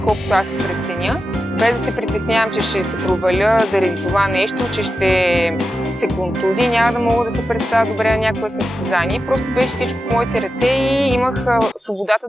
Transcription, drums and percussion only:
0.08 kick, closed hi-hat, crash, shaker
0.33 closed hi-hat, shaker
0.59 snare, closed hi-hat, shaker
0.83 closed hi-hat, shaker
0.97 shaker
1.09 kick, closed hi-hat, shaker
1.33 kick, closed hi-hat, shaker
1.58 snare, closed hi-hat, shaker
1.83 closed hi-hat, shaker
1.96 shaker
2.08 kick, closed hi-hat, shaker
2.33 closed hi-hat, shaker
2.59 snare, closed hi-hat, shaker
2.83 closed hi-hat, shaker
2.96 snare, shaker
3.08 kick, closed hi-hat, shaker
3.33 kick, closed hi-hat, shaker
3.57 snare, closed hi-hat, shaker
3.83 closed hi-hat, shaker
3.97 closed hi-hat
4.08 kick, closed hi-hat, shaker
4.33 closed hi-hat, shaker
4.59 snare, closed hi-hat, shaker
4.84 closed hi-hat, shaker
4.98 shaker
5.09 kick, closed hi-hat, shaker
5.34 kick, closed hi-hat, shaker
5.59 snare, closed hi-hat, shaker
5.84 closed hi-hat, shaker
5.98 shaker
6.10 kick, closed hi-hat, shaker
6.35 closed hi-hat, shaker
6.49 shaker
6.60 snare, closed hi-hat, shaker
6.85 closed hi-hat, shaker
6.99 shaker
7.10 kick, closed hi-hat, shaker
7.35 kick, closed hi-hat
7.48 shaker
7.59 snare, closed hi-hat, shaker
7.85 closed hi-hat
7.97 closed hi-hat, shaker
8.09 kick, closed hi-hat, shaker
8.35 closed hi-hat, shaker
8.60 snare, closed hi-hat, shaker
8.85 closed hi-hat, shaker
8.99 shaker
9.10 kick, closed hi-hat, shaker
9.35 kick, closed hi-hat, shaker
9.60 snare, closed hi-hat, shaker
9.85 closed hi-hat, shaker
10.00 shaker
10.10 kick, closed hi-hat, shaker
10.36 closed hi-hat, shaker
10.61 snare, closed hi-hat, shaker
10.86 closed hi-hat, shaker
10.98 shaker
11.10 kick, closed hi-hat, shaker
11.36 kick, closed hi-hat, shaker
11.61 snare, closed hi-hat, shaker

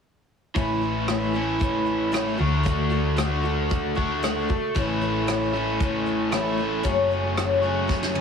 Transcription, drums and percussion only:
0.56 kick, closed hi-hat
1.08 cross-stick, closed hi-hat
1.61 kick, closed hi-hat
2.14 cross-stick, closed hi-hat
2.66 kick, closed hi-hat
3.18 cross-stick, closed hi-hat
3.71 kick, closed hi-hat
3.97 kick
4.24 cross-stick, closed hi-hat
4.50 kick
4.75 kick, closed hi-hat
5.28 cross-stick, closed hi-hat
5.80 kick, closed hi-hat
6.32 cross-stick, closed hi-hat
6.85 kick, closed hi-hat
7.37 cross-stick, closed hi-hat
7.89 kick, snare
8.03 snare
8.15 high tom

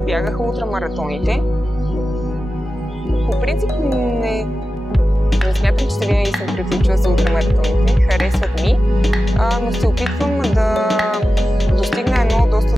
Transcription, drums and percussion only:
4.95 kick
5.32 closed hi-hat, low bongo
5.41 finger snap
5.55 closed hi-hat
5.64 kick
5.78 closed hi-hat
6.02 closed hi-hat
6.11 kick, low bongo
6.25 closed hi-hat
6.34 finger snap
6.48 closed hi-hat, low bongo
6.72 closed hi-hat, low bongo
6.81 kick
7.18 closed hi-hat, low bongo
7.27 finger snap
7.41 closed hi-hat
7.50 kick
7.64 closed hi-hat
7.88 closed hi-hat
7.97 kick
8.11 closed hi-hat
8.20 finger snap, low bongo
8.34 kick, closed hi-hat, low bongo
8.43 finger snap
8.57 closed hi-hat
8.67 kick
9.04 closed hi-hat, low bongo
9.13 finger snap
9.27 closed hi-hat
9.36 kick
9.51 closed hi-hat
9.74 closed hi-hat
9.83 kick, low bongo
9.97 closed hi-hat
10.06 finger snap
10.21 closed hi-hat, low bongo
10.44 closed hi-hat, low bongo
10.53 kick
10.90 closed hi-hat, low bongo
10.99 finger snap
11.14 closed hi-hat
11.23 kick
11.37 closed hi-hat
11.60 closed hi-hat
11.69 kick
11.83 closed hi-hat
11.93 finger snap, low bongo
12.06 kick, closed hi-hat, low bongo
12.16 finger snap
12.30 closed hi-hat
12.39 kick

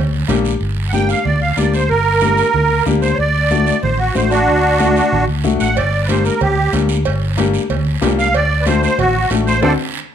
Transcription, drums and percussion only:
0.29 cowbell, high conga, low conga, short guiro
0.45 short guiro
0.61 high conga, long guiro
0.93 high conga, short guiro
1.09 short guiro
1.25 high conga, low conga, long guiro
1.58 high conga, short guiro
1.74 short guiro
1.89 high conga, long guiro
2.21 high conga, short guiro
2.37 short guiro
2.54 high conga, low conga, long guiro
2.86 high conga, low conga, short guiro
3.02 short guiro
3.18 high conga, long guiro
3.50 high conga, short guiro
3.67 short guiro
3.83 high conga, low conga, long guiro
4.15 high conga, short guiro
4.31 short guiro
4.48 high conga, long guiro
4.80 high conga, short guiro
4.96 short guiro
5.12 high conga, low conga, long guiro
5.44 high conga, short guiro
5.60 short guiro
5.76 cowbell, high conga, long guiro
6.08 cowbell, high conga, short guiro
6.25 short guiro
6.41 cowbell, high conga, low conga, long guiro
6.73 cowbell, high conga, short guiro
6.89 short guiro
7.05 cowbell, high conga, long guiro
7.37 cowbell, high conga, short guiro
7.54 short guiro
7.70 cowbell, high conga, low conga, long guiro
8.02 cowbell, high conga, low timbale, short guiro
8.19 short guiro
8.34 cowbell, high conga, long guiro
8.67 cowbell, high conga, short guiro
8.83 short guiro
8.99 cowbell, high conga, low conga, long guiro
9.31 cowbell, high conga, short guiro
9.47 short guiro
9.62 low conga, high timbale, long guiro

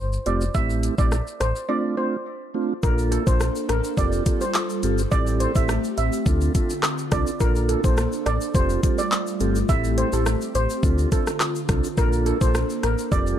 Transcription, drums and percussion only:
0.13 shaker
0.26 closed hi-hat, shaker
0.41 shaker
0.55 kick, shaker
0.70 shaker
0.83 closed hi-hat, shaker
0.98 kick, shaker
1.12 cross-stick, shaker
1.27 shaker
1.41 cross-stick, closed hi-hat, shaker
1.56 shaker
2.83 kick, shaker
2.98 shaker
3.12 closed hi-hat, shaker
3.27 kick, shaker
3.40 cross-stick, shaker
3.55 shaker
3.69 cross-stick, closed hi-hat, shaker
3.84 shaker
3.97 kick, shaker
4.12 shaker
4.26 kick, closed hi-hat, shaker
4.41 shaker
4.54 clap, shaker
4.70 shaker
4.83 closed hi-hat, shaker
4.98 shaker
5.12 kick, shaker
5.27 shaker
5.40 closed hi-hat, shaker
5.55 kick, shaker
5.69 cross-stick, shaker
5.84 shaker
5.98 closed hi-hat, shaker
6.12 shaker
6.26 kick, shaker
6.41 shaker
6.55 kick, closed hi-hat, shaker
6.70 shaker
6.83 cross-stick, clap, shaker
6.98 shaker
7.12 kick, cross-stick, closed hi-hat, shaker
7.27 shaker
7.40 kick, shaker
7.56 shaker
7.69 closed hi-hat, shaker
7.84 kick, shaker
7.97 cross-stick, shaker
8.12 shaker
8.26 cross-stick, closed hi-hat, shaker
8.41 shaker
8.54 kick, shaker
8.70 shaker
8.83 kick, closed hi-hat, shaker
8.98 shaker
9.12 clap, shaker
9.27 shaker
9.40 closed hi-hat, shaker
9.55 shaker
9.69 kick, shaker
9.84 shaker
9.98 closed hi-hat, shaker
10.13 shaker
10.26 cross-stick, shaker
10.41 shaker
10.55 closed hi-hat, shaker
10.70 shaker
10.83 kick, shaker
10.98 shaker
11.12 kick, closed hi-hat, shaker
11.27 cross-stick, shaker
11.40 cross-stick, clap, shaker
11.55 shaker
11.69 kick, cross-stick, closed hi-hat, shaker
11.84 shaker
11.98 kick, shaker
12.13 shaker
12.26 closed hi-hat, shaker
12.41 kick, shaker
12.55 cross-stick, shaker
12.70 shaker
12.83 cross-stick, closed hi-hat, shaker
12.98 shaker
13.12 kick, shaker
13.27 shaker

